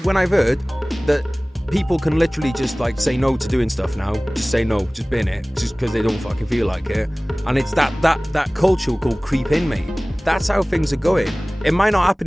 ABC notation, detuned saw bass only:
X:1
M:4/4
L:1/16
Q:"Swing 16ths" 1/4=139
K:Ablyd
V:1 name="Detuned saw bass" clef=bass
C,,12- C,, z C,,2- | C,,3 B,,,8- B,,,3 C,,2 | C,,12- C,, z C,,2- | C,,3 B,,,8- B,,,3 C,,2 |
A,,,12- A,,, z A,,,2- | A,,,3 F,,,8- F,,,3 A,,,2 | A,,,12- A,,, z A,,,2 |]